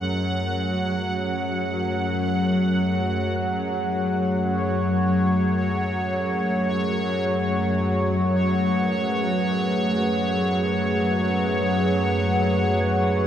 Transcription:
0.00 13.27 F#2 medium
0.00 13.27 F#3 medium
0.00 13.27 A3 medium
0.00 13.27 G#4 medium
0.00 9.02 C#5 medium
0.00 4.50 F#5 medium
0.00 13.27 F#5 medium
4.51 13.27 C#5 medium
8.67 13.27 B4 medium

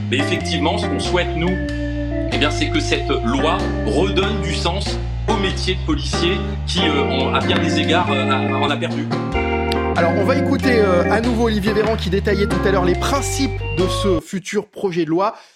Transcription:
0.00 0.38 G#2 medium
0.19 0.38 G#3 medium
0.19 0.38 D4 medium
0.19 0.40 E4 medium
0.19 0.38 G4 medium
0.19 ride soft
0.40 1.02 F2 medium
0.40 1.43 F4 medium
0.40 ride medium
0.83 1.01 G#3 medium
0.83 1.02 D4 medium
0.83 1.02 G4 medium
1.03 1.65 C2 medium
1.03 snare medium
1.03 hi-hat pedal medium
1.03 ride medium
1.47 2.27 D4 medium
1.47 ride soft
1.68 2.29 A#1 medium
1.68 ride medium
2.11 2.31 E4 medium
2.31 2.93 G#1 medium
2.31 3.35 F4 medium
2.31 snare medium
2.31 hi-hat pedal medium
2.31 ride medium
2.74 ride soft
2.94 3.56 A#1 medium
2.94 ride medium
3.39 4.19 G#3 medium
3.39 4.19 D4 medium
3.39 4.20 D4 medium
3.39 4.19 G4 medium
3.57 4.20 C2 medium
3.57 snare medium
3.57 hi-hat pedal medium
3.57 ride medium
4.21 4.83 D2 medium
4.21 4.61 G#3 medium
4.21 4.61 D4 medium
4.21 4.61 G4 medium
4.21 ride medium
4.85 5.47 A#1 loud
4.85 snare medium
4.85 hi-hat pedal medium
4.85 ride medium
5.28 5.47 G#3 medium
5.28 5.48 D4 medium
5.28 5.48 G4 medium
5.28 snare soft
5.28 ride soft
5.49 6.11 C2 medium
5.49 snare soft
5.49 ride medium
5.93 kick medium
6.12 6.75 D2 medium
6.12 6.52 G#3 medium
6.12 6.52 D4 medium
6.12 6.53 G4 medium
6.12 snare medium
6.12 hi-hat pedal medium
6.12 ride medium
6.76 7.38 F2 medium
6.76 7.16 G#3 medium
6.76 7.16 D4 medium
6.76 7.17 G4 medium
6.76 ride medium
6.81 7.39 A#3 medium
6.81 7.39 F4 medium
6.81 7.39 G4 medium
6.81 7.39 A#4 medium
7.20 ride soft
7.40 8.02 G2 medium
7.40 8.02 F3 medium
7.40 8.02 F4 medium
7.40 snare medium
7.40 hi-hat pedal medium
7.40 ride medium
7.44 8.02 C4 medium
7.44 8.02 D4 medium
7.83 ride medium
8.04 8.66 G#2 medium
8.04 8.47 F4 medium
8.04 8.47 G#4 medium
8.08 8.47 G#3 medium
8.08 8.47 D4 medium
8.48 8.68 G#3 medium
8.48 8.68 D4 medium
8.48 8.68 F4 medium
8.48 8.68 G#4 medium
8.67 9.30 A#2 medium
8.67 hi-hat pedal medium
8.90 snare medium
9.11 9.74 D#3 medium
9.11 9.74 C#4 medium
9.11 9.75 G4 medium
9.11 9.75 C5 medium
9.11 snare medium
9.32 9.94 D#2 medium
9.32 9.93 A#3 medium
9.32 9.93 F4 medium
9.32 9.93 G4 medium
9.32 9.93 A#4 medium
9.32 kick medium
9.32 crash medium
9.75 9.94 D#3 medium
9.75 9.94 C#4 medium
9.75 9.94 G4 medium
9.75 9.94 C5 medium
9.94 10.57 G2 loud
9.94 10.56 F3 medium
9.94 10.56 C#4 medium
9.94 10.56 F4 medium
9.94 snare medium
9.94 hi-hat pedal medium
9.94 ride medium
9.98 10.57 C4 medium
10.57 11.20 F2 medium
10.57 ride medium
10.63 11.03 G3 medium
10.63 11.03 C#4 medium
10.63 11.03 D#4 medium
10.63 11.03 G4 medium
11.05 11.17 G3 medium
11.05 11.16 C#4 medium
11.05 11.17 D#4 medium
11.05 11.16 G4 medium
11.22 11.62 C#2 medium
11.22 snare medium
11.22 hi-hat pedal medium
11.22 ride medium
11.66 11.76 C#2 soft
11.66 11.85 D#3 medium
11.66 11.85 C#4 medium
11.66 11.85 G4 medium
11.66 11.86 C5 medium
11.66 ride soft
11.86 12.48 D#2 medium
11.86 ride medium
12.30 12.50 A#3 medium
12.50 13.12 C2 medium
12.50 12.89 D#3 medium
12.50 12.89 C#4 medium
12.50 12.93 C#4 medium
12.50 12.90 G4 medium
12.50 12.90 C5 medium
12.50 snare medium
12.50 hi-hat pedal medium
12.50 ride medium
12.93 13.13 F4 medium
12.93 ride medium
13.14 13.76 G1 medium
13.14 13.57 G4 medium
13.14 ride medium
13.60 13.79 A#4 medium
13.78 14.19 G#1 medium
13.78 14.19 C#5 loud
13.78 snare medium
13.78 hi-hat pedal medium
13.78 ride medium

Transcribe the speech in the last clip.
Mais effectivement, ce qu'on souhaite, nous, eh c'est que cette loi redonne du sens au métier de policier qui, euh, à bien des égards, euh, en a perdu. Alors, on va écouter euh, à nouveau Olivier Véran qui détaillait tout à l'heure les principes de ce futur projet de loi